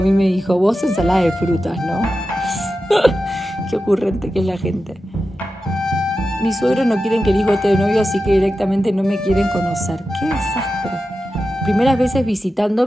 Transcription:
Already playing: dizi D5
0.21 taiko high
0.37 taiko high
0.47 taiko high
0.73 dizi D5, taiko high
0.89 taiko high
0.99 dizi F5, taiko, taiko low-mid, taiko mid, taiko high
1.25 taiko low-mid, taiko mid, taiko high
1.40 taiko low-mid, taiko mid, taiko high
1.50 taiko low-mid, taiko mid, taiko high
1.76 dizi G5, taiko low-mid, taiko mid, taiko high
1.92 taiko low-mid, taiko mid, taiko high
2.03 dizi A5, taiko rim, taiko, taiko high
2.29 dizi G5, taiko rim, taiko high
2.44 taiko high
2.55 dizi F5, taiko high
2.81 dizi F5, taiko high
2.97 taiko high
3.06 dizi G5, taiko, taiko low-mid, taiko mid, taiko high
3.33 taiko high
3.48 taiko high
3.58 taiko low-mid, taiko mid, taiko high
3.85 taiko high
4.00 taiko high
4.11 taiko, taiko low-mid, taiko mid, taiko high
4.26 taiko low-mid, taiko mid
4.36 taiko low-mid, taiko mid, taiko high
4.52 taiko high
4.62 taiko low-mid, taiko mid, taiko high
4.88 taiko high
5.04 taiko high
5.14 taiko, taiko low-mid, taiko mid, taiko high
5.40 taiko rim, taiko high
5.62 dizi G5 A5
5.66 taiko low-mid, taiko mid, taiko high
5.92 taiko low-mid, taiko mid, taiko high
6.08 taiko high
6.17 dizi A5, taiko, taiko high
6.39 dizi A5
6.45 dizi G5
6.60 taiko high
6.70 taiko high
6.96 dizi A5, taiko high
7.12 taiko high
7.22 dizi G5, taiko, taiko low-mid, taiko mid, taiko high
7.48 taiko rim, taiko high
7.64 taiko high
7.74 taiko low-mid, taiko mid, taiko high
7.99 taiko low-mid, taiko mid, taiko high
8.15 taiko high
8.26 taiko, taiko high
8.52 taiko high
8.68 taiko high
8.79 taiko high
9.04 dizi D5, taiko high
9.20 taiko high
9.29 dizi F5, taiko, taiko low-mid, taiko mid, taiko high
9.55 taiko low-mid, taiko mid, taiko high
9.70 taiko low-mid, taiko mid, taiko high
9.80 taiko low-mid, taiko mid, taiko high
10.06 dizi G5, taiko low-mid, taiko mid, taiko high
10.22 taiko low-mid, taiko mid
10.32 dizi A5, taiko rim, taiko, taiko high
10.54 dizi A5, taiko rim
10.58 dizi G5, taiko rim, taiko high
10.73 taiko high
10.84 dizi F5, taiko high
11.10 dizi F5, taiko high
11.25 taiko high
11.31 dizi A5, taiko low-mid
11.35 dizi G5, taiko, taiko mid, taiko high
11.61 taiko low-mid, taiko mid, taiko high
11.77 taiko high
11.87 taiko low-mid, taiko mid, taiko high
12.12 taiko low-mid, taiko mid, taiko high

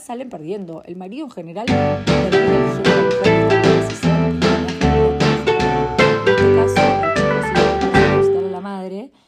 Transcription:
1.67 upright bass G1, steel-string acoustic guitar D3 F#3 B3 D4 G4, upright piano G3 B3 D4 F#4, kick, ride
2.07 upright bass D2, steel-string acoustic guitar D3 F#3 B3 D4 G4, kick, snare, hi-hat pedal, ride
2.32 upright piano G3 B3 D4 G4, oud E4 G4, ride
2.46 upright bass C2, steel-string acoustic guitar D3 F#3 B3 D4 G4, kick
2.84 upright bass B1, steel-string acoustic guitar D3 F#3 B3 D4 G4, oud G4 B4, kick, snare, hi-hat pedal, ride
3.11 ride
3.24 upright bass A1, steel-string acoustic guitar E3 G3 C4 E4 A4, oud E4 A4, kick, ride
3.50 oud E4 G4, ride
3.63 steel-string acoustic guitar E3 G3 C4 E4 A4, upright piano A3 C4 E4 G4, kick, snare, hi-hat pedal, ride
3.90 ride
4.03 upright bass E2, steel-string acoustic guitar E3 G3 C4 E4 A4, kick, ride
4.42 steel-string acoustic guitar E3 G3 C4 E4 A4, upright piano A3 C4 E4 A4, kick, snare, hi-hat pedal, ride
4.68 ride
4.81 upright bass D2, steel-string acoustic guitar D3 A3 C4 F#4 A4, upright piano A3 C4 D4 F#4, kick, ride
5.20 steel-string acoustic guitar D3 A3 C4 F#4 A4, kick, snare, hi-hat pedal, ride
5.47 oud F#4 A4
5.59 upright bass B1, steel-string acoustic guitar D3 A3 C4 F#4 A4, kick, ride
5.98 upright bass A1, steel-string acoustic guitar D3 A3 C4 F#4 A4, oud A4 C5, kick, snare, hi-hat pedal, ride
6.26 oud G4 B4
6.37 upright bass G1, steel-string acoustic guitar D3 G3 B3 D4 G4, kick, ride
6.76 steel-string acoustic guitar D3 G3 B3 D4 G4, electric slide guitar G5, kick, snare, hi-hat pedal, ride
7.03 electric slide guitar E5
7.16 upright bass D2, steel-string acoustic guitar D3 G3 B3 D4 G4, electric slide guitar D5, kick, ride
7.31 electric slide guitar B4
7.43 electric slide guitar A4
7.55 steel-string acoustic guitar D3 G3 B3 D4 G4, electric slide guitar G4, kick, snare, hi-hat pedal, ride
7.81 upright piano G3 B3 D4 G4, ride
7.93 upright bass G1, steel-string acoustic guitar G2 D3 G3 B3 D4 G4, upright piano G3 B3 D4 G4, electric slide guitar G4, oud G4, kick, snare, crash

